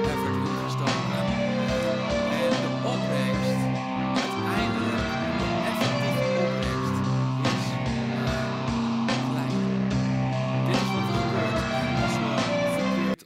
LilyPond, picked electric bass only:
\new Staff \with { instrumentName = "Picked electric bass" } { \clef bass \time 4/4 \key c \mixolydian \tempo 4 = 73 r16 g,16 c,16 r16 bes,,8 r2 r8 | c,8 r16 c,16 r16 a,8 a,16 r16 e,16 bes,,16 r16 bes,,8 r8 | r16 g,16 c,16 r16 bes,,8 r2 r8 | c,8 r16 c,16 r16 a,8 a,16 r16 e,16 bes,,16 r16 bes,,8 r8 | }